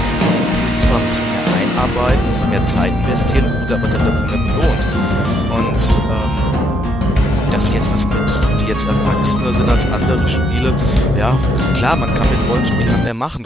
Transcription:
Already playing: fingered electric bass G1, distorted electric guitar D#2 A#2 D#3 G3 A#3 D#4, lead electric guitar D#4 D#5, string machine A#4 D#5 G5 D#6
0.19 distorted electric guitar D#2 A#2 D#3, snare, ride
0.24 distorted electric guitar A#2 D#3
0.51 fingered electric bass A#1, distorted electric guitar D#2 A#2 D#3 G3 A#3 D#4, ride
0.81 fingered electric bass A#1, distorted electric guitar D#2 D#3, kick, ride
0.86 distorted electric guitar D#2 A#2 D#3
1.12 distorted electric guitar D#2 A#2 D#3, ride
1.17 distorted electric guitar D#2 A#2 D#3
1.43 distorted electric guitar D#2 A#2 D#3, ride
1.47 distorted electric guitar D#2 A#2 D#3, snare
1.75 fingered electric bass F1, distorted electric guitar D#2, ride
1.80 distorted electric guitar D#2 A#2 D#3
1.96 fingered electric bass D#1
2.08 fingered electric bass D#1, clean electric guitar D#2, distorted electric guitar D#2 A#2 D#3, lead electric guitar G4, kick, floor tom
2.25 floor tom
2.41 fingered electric bass A#1, distorted electric guitar D#2 A#2, clean electric guitar D#3, mid tom
2.57 floor tom
2.73 distorted electric guitar D#2 A#2, clean electric guitar G3, snare
3.04 distorted electric guitar D#2 A#2, clean electric guitar A#3, floor tom
3.20 fingered electric bass D#1, floor tom
3.33 fingered electric bass A#1, distorted electric guitar D#2 A#2, clean electric guitar D#3, lead electric guitar G5, kick, floor tom
3.68 distorted electric guitar D#2 A#2, clean electric guitar A#3
3.83 fingered electric bass D#2, floor tom
3.96 distorted electric guitar D#2 A#2, clean electric guitar D#3, lead electric guitar F5, floor tom, mid tom
4.28 fingered electric bass G#1, distorted electric guitar D#2 A#2, clean electric guitar G3, lead electric guitar D#5
4.48 floor tom
4.61 fingered electric bass A#1, distorted electric guitar A#2 F3 A#3, clean electric guitar A#2, lead electric guitar G5, kick, floor tom
4.79 floor tom
4.93 fingered electric bass G2, distorted electric guitar A#2 F3, clean electric guitar F3, lead electric guitar F5, mid tom
5.11 floor tom
5.25 distorted electric guitar A#2 F3, clean electric guitar A#3, lead electric guitar D5, snare
5.57 distorted electric guitar A#2 F3, clean electric guitar C4, lead electric guitar C5, floor tom
5.74 fingered electric bass A#1, floor tom
5.89 fingered electric bass D2, distorted electric guitar A#2 F3, clean electric guitar F3, lead electric guitar A#4, kick, floor tom
6.19 distorted electric guitar A#2 F3, clean electric guitar C4
6.37 floor tom
6.51 distorted electric guitar A#2 F3, clean electric guitar F3, floor tom, mid tom
6.83 fingered electric bass G1, distorted electric guitar A#2 F3, clean electric guitar A#3
7.01 fingered electric bass G1, floor tom
7.15 fingered electric bass C#2, distorted electric guitar C#3 G#3 C#4, clean electric guitar C#3, kick, floor tom
7.32 floor tom
7.47 fingered electric bass G#1, distorted electric guitar C#3 G#3, clean electric guitar G#3, mid tom
7.64 floor tom
7.79 distorted electric guitar C#3 G#3, clean electric guitar C#4, snare
8.11 distorted electric guitar C#3 G#3, clean electric guitar D#4, lead electric guitar F5, floor tom
8.27 fingered electric bass C#2, floor tom
8.42 fingered electric bass G#1, distorted electric guitar C#3 G#3, clean electric guitar G#3, lead electric guitar D#5, kick, floor tom
8.74 distorted electric guitar C#3 G#3, clean electric guitar D#4, lead electric guitar C#5
8.91 fingered electric bass C#3, floor tom
9.06 distorted electric guitar C#3 G#3, clean electric guitar G#3, lead electric guitar C5, floor tom, mid tom
9.36 fingered electric bass F2, distorted electric guitar C#3 G#3, clean electric guitar C#4, lead electric guitar D#5
9.54 floor tom
9.67 fingered electric bass F#1, distorted electric guitar F#2 C#3 F#3, clean electric guitar F#2, lead electric guitar F#5, kick, floor tom
10.01 fingered electric bass D#2, distorted electric guitar F#2 C#3, clean electric guitar F#3, floor tom, mid tom
10.18 floor tom
10.33 distorted electric guitar F#2 C#3, clean electric guitar A#3
10.64 distorted electric guitar F#2 C#3, clean electric guitar C#4, floor tom
10.81 fingered electric bass F#1, floor tom
10.96 fingered electric bass C2, distorted electric guitar F#2 C#3, clean electric guitar F#3, kick, floor tom
11.28 distorted electric guitar F#2 C#3, clean electric guitar C#4
11.43 floor tom
11.59 distorted electric guitar F#2 C#3, clean electric guitar F#3, lead electric guitar F5, snare, floor tom
11.91 fingered electric bass F1, distorted electric guitar F#2 C#3, clean electric guitar A#3, lead electric guitar D#5
12.08 fingered electric bass F1, floor tom
12.23 fingered electric bass D#1, distorted electric guitar D#2 A#2 D#3, clean electric guitar D#2, kick, floor tom
12.40 floor tom
12.54 fingered electric bass A#1, distorted electric guitar D#2 A#2, clean electric guitar D#3, lead electric guitar A#5, mid tom
12.71 floor tom
12.86 distorted electric guitar D#2 A#2, clean electric guitar G3, lead electric guitar G5, snare

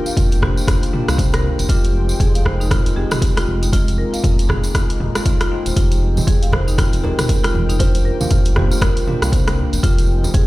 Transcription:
Already playing: analog synth pad D#3 A#3 F4 G5, tine electric piano A#3 D4 F4 G4
0.06 marimba F5, tambourine
0.17 analog synth bass F1, marimba F4, kick, closed hi-hat, mid tom, tambourine
0.32 closed hi-hat, tambourine
0.42 tine electric piano A#3 D4 F4 C5, marimba G4, kick, cross-stick, mid tom
0.57 tambourine
0.68 analog synth bass F1, marimba F4, kick, cross-stick, closed hi-hat, tambourine
0.83 closed hi-hat, tambourine
0.93 tine electric piano A#3 D4 F4 G4, mid tom
1.08 analog synth bass C2, marimba F5, cross-stick, closed hi-hat, tambourine
1.18 marimba C5, kick, closed hi-hat, tambourine
1.33 marimba A#4, cross-stick, closed hi-hat, tambourine
1.59 analog synth bass F1, closed hi-hat, tambourine
1.69 analog synth bass F1, analog synth pad F3 G#3 C4 G5, tine electric piano G#3 C4 D#4 G4, marimba F4, kick, closed hi-hat, tambourine
1.84 closed hi-hat, tambourine
2.09 tambourine
2.20 analog synth bass F1, marimba G#4, kick, closed hi-hat, tambourine
2.35 marimba F5, closed hi-hat, tambourine
2.45 tine electric piano G#3 C4 D#4 A#4, marimba C5, kick, cross-stick
2.60 marimba D#4, tambourine
2.71 marimba F4, kick, cross-stick, closed hi-hat, mid tom, tambourine
2.86 analog synth bass F1, closed hi-hat, tambourine
2.96 analog synth bass F1, tine electric piano G#3 C4 D#4 G4, marimba G#4
3.11 cross-stick, closed hi-hat, mid tom, tambourine
3.22 kick, closed hi-hat, tambourine
3.37 marimba F4, cross-stick, closed hi-hat, tambourine
3.48 analog synth bass F1
3.62 marimba D#4, closed hi-hat, tambourine
3.73 tine electric piano G#3 C4 D#4 F4, analog synth pad G#3 A#3 D#4, marimba F4, kick, closed hi-hat, tambourine
3.88 closed hi-hat, tambourine
3.98 marimba A#4
4.13 marimba F5, closed hi-hat, tambourine
4.24 analog synth bass F1, marimba F4, kick, closed hi-hat, mid tom, tambourine
4.39 closed hi-hat, tambourine
4.49 tine electric piano G#3 C4 D#4 G#4, marimba G#4, kick, cross-stick, mid tom
4.64 closed hi-hat, tambourine
4.75 marimba F4, kick, cross-stick, closed hi-hat, tambourine
4.90 closed hi-hat, tambourine
5.00 analog synth bass F1, mid tom
5.15 tine electric piano G#3 C4 D#4 F4, cross-stick, closed hi-hat, tambourine
5.25 tine electric piano G#3 C4 D#4 F4, marimba F4, kick, closed hi-hat, tambourine
5.40 marimba F4, cross-stick, closed hi-hat, tambourine
5.51 tine electric piano G#3 C4 D#4 F4
5.66 analog synth bass D#1, marimba C5, closed hi-hat, tambourine
5.76 analog synth bass F1, analog synth pad F3 G#3 C4 G5, tine electric piano G#3 C4 D#4 G4, marimba F4, kick, closed hi-hat, tambourine
5.92 closed hi-hat, tambourine, muted conga
6.17 tambourine, muted conga, high conga, low conga
6.27 analog synth bass F1, marimba G#4, kick, closed hi-hat, tambourine
6.42 marimba F5, closed hi-hat, tambourine
6.53 tine electric piano G#3 C4 D#4 A#4, marimba C5, kick, cross-stick, muted conga, high conga, low conga
6.68 marimba D#4, tambourine, high conga
6.78 marimba F4, kick, cross-stick, closed hi-hat, mid tom, tambourine
6.93 analog synth bass F1, closed hi-hat, tambourine, high conga
7.04 analog synth bass F1, tine electric piano G#3 C4 D#4 G4, marimba G#4, kalimba A#4, muted conga, low conga
7.19 kalimba A#4, cross-stick, closed hi-hat, mid tom, tambourine
7.29 kick, closed hi-hat, tambourine
7.44 marimba F4, cross-stick, closed hi-hat, tambourine, muted conga
7.54 analog synth bass F1, high conga, low conga
7.69 marimba D#4, closed hi-hat, tambourine, muted conga
7.79 analog synth pad D#3 A#3 F4, tine electric piano A#3 D4 F4 G4, marimba F4, kalimba C5, kick, closed hi-hat, tambourine
7.95 closed hi-hat, tambourine, muted conga
8.05 marimba A#4
8.20 marimba F5, tambourine, muted conga, high conga, low conga
8.30 analog synth bass F1, marimba F4, kick, closed hi-hat, mid tom, tambourine
8.45 closed hi-hat, tambourine
8.56 tine electric piano A#3 D4 F4 C5, marimba G4, kick, cross-stick, mid tom, muted conga, high conga, low conga
8.71 marimba F4, tambourine, high conga
8.81 analog synth bass F1, marimba F4, kalimba A#4, kick, cross-stick, closed hi-hat, tambourine
8.97 closed hi-hat, tambourine
9.07 tine electric piano A#3 D4 F4 G4, mid tom, muted conga, high conga
9.22 analog synth bass C2, marimba F5, cross-stick, closed hi-hat, tambourine
9.32 marimba C5, kick, closed hi-hat, tambourine
9.47 marimba A#4, cross-stick, closed hi-hat, tambourine, muted conga, low conga
9.73 analog synth bass F1, closed hi-hat, tambourine, muted conga
9.83 analog synth bass F1, analog synth pad F3 G#3 C4, tine electric piano G#3 C4 D#4 G4, marimba F4, kick, closed hi-hat, tambourine
9.98 closed hi-hat, tambourine, muted conga
10.24 tambourine, muted conga, high conga, low conga
10.34 analog synth bass F1, marimba G#4, kick, closed hi-hat, tambourine

